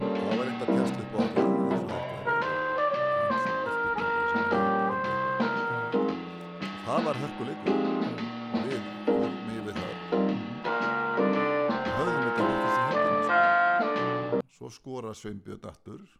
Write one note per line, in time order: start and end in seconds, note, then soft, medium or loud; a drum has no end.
0.00 0.29 G2 medium
0.00 0.28 G3 medium
0.00 0.28 A#3 medium
0.00 0.28 C#4 medium
0.00 0.28 F4 medium
0.00 0.28 A4 medium
0.15 ride soft
0.31 0.64 A#2 medium
0.31 hi-hat pedal medium
0.31 ride medium
0.67 0.82 G3 medium
0.67 0.82 A#3 medium
0.67 0.82 C4 medium
0.67 0.82 E4 medium
0.67 0.82 A#4 medium
0.67 muted upright bass stroke soft
0.83 1.34 C3 medium
0.83 snare soft
1.18 snare medium
1.36 1.87 C#3 medium
1.36 1.68 G3 medium
1.36 1.69 A#3 medium
1.36 1.69 C4 medium
1.36 1.69 E4 medium
1.36 1.69 G4 medium
1.36 hi-hat pedal medium
1.36 high tom medium
1.70 floor tom loud
1.88 2.39 C3 medium
1.88 kick medium
1.88 crash medium
2.26 2.44 A#4 medium
2.40 2.91 D#2 medium
2.40 2.77 C5 medium
2.40 hi-hat pedal soft
2.40 ride medium
2.78 2.88 D5 medium
2.78 ride soft
2.90 3.44 C2 medium
2.90 2.96 C#5 medium
2.90 ride medium
2.94 3.31 D5 loud
3.30 3.64 C5 medium
3.30 snare soft
3.45 3.96 G#1 medium
3.45 hi-hat pedal medium
3.45 ride medium
3.65 3.93 A#4 medium
3.95 4.49 G1 medium
3.95 4.01 G#4 medium
3.95 ride medium
4.00 4.54 A#4 loud
4.34 snare soft
4.50 5.02 A#1 medium
4.50 4.84 G3 medium
4.50 4.84 A#3 medium
4.50 4.84 C#4 medium
4.50 4.84 F4 medium
4.50 4.91 G4 medium
4.50 4.84 A#4 medium
4.50 hi-hat pedal medium
4.50 ride medium
4.89 5.43 C5 medium
5.03 5.54 C2 medium
5.03 ride medium
5.40 5.93 A#4 medium
5.40 snare medium
5.40 ride medium
5.55 6.07 E2 medium
5.55 hi-hat pedal medium
5.92 6.07 G#3 medium
5.92 6.07 C4 medium
5.92 6.07 D#4 medium
5.92 6.07 F4 medium
5.92 6.08 A#4 medium
5.92 ride soft
6.08 6.59 F2 medium
6.08 ride medium
6.60 7.12 G2 medium
6.60 hi-hat pedal soft
6.60 ride medium
6.97 snare medium
6.97 ride soft
7.13 7.64 G#2 medium
7.13 ride medium
7.66 8.17 F2 medium
7.66 7.99 G#3 medium
7.66 7.99 C4 medium
7.66 7.99 D#4 medium
7.66 7.99 F4 medium
7.66 7.99 G4 medium
7.66 hi-hat pedal soft
7.66 ride medium
7.83 snare soft
8.00 snare soft
8.18 8.69 A#2 medium
8.18 ride medium
8.54 snare medium
8.70 9.21 G#2 medium
8.70 hi-hat pedal medium
8.70 ride medium
9.07 9.22 G#3 medium
9.07 9.22 C4 medium
9.07 9.22 D4 medium
9.07 9.22 F4 medium
9.07 9.22 A#4 medium
9.07 ride soft
9.22 9.74 G2 medium
9.22 ride soft
9.59 kick medium
9.75 10.26 F2 medium
9.75 hi-hat pedal medium
9.75 ride medium
10.12 10.27 G3 medium
10.12 10.27 C4 medium
10.12 10.27 D#4 medium
10.12 10.27 F4 medium
10.12 10.27 A#4 medium
10.12 ride soft
10.28 10.62 D#2 medium
10.28 ride medium
10.64 11.20 A#2 medium
10.64 11.20 A#4 medium
10.64 muted upright bass stroke soft
10.64 kick medium
10.64 ride medium
10.80 11.31 C#2 medium
10.80 hi-hat pedal medium
11.17 11.34 D3 medium
11.17 11.32 G3 medium
11.17 11.32 C4 medium
11.17 11.32 D#4 medium
11.17 11.32 F4 medium
11.17 11.32 A#4 medium
11.17 11.34 D5 medium
11.17 ride soft
11.33 11.84 C2 medium
11.33 11.70 D3 medium
11.33 11.72 D5 medium
11.33 ride medium
11.69 12.03 C3 medium
11.69 12.04 C5 medium
11.69 snare medium
11.85 12.19 A#1 medium
11.85 hi-hat pedal medium
11.85 ride medium
12.05 12.42 A#2 medium
12.05 12.43 A#4 medium
12.22 muted upright bass stroke soft
12.22 ride soft
12.37 12.89 G#1 medium
12.37 12.92 C3 medium
12.37 12.71 G#3 medium
12.37 12.71 D4 medium
12.37 12.71 E4 medium
12.37 12.71 F4 medium
12.37 12.71 C5 medium
12.37 12.92 C5 loud
12.37 ride medium
12.90 13.41 F1 medium
12.90 13.25 D3 medium
12.90 13.26 D5 loud
12.90 hi-hat pedal medium
12.90 ride medium
13.27 13.81 F3 loud
13.27 13.84 F5 loud
13.27 ride soft
13.43 13.94 G1 medium
13.43 ride medium
13.79 14.32 D3 medium
13.79 14.33 D5 medium
13.79 snare soft
13.95 14.41 B1 medium
13.95 hi-hat pedal medium
13.95 ride medium
14.32 14.41 G3 medium
14.32 14.41 C4 medium
14.32 14.41 D4 medium
14.32 14.41 D#4 medium
14.32 14.41 A#4 medium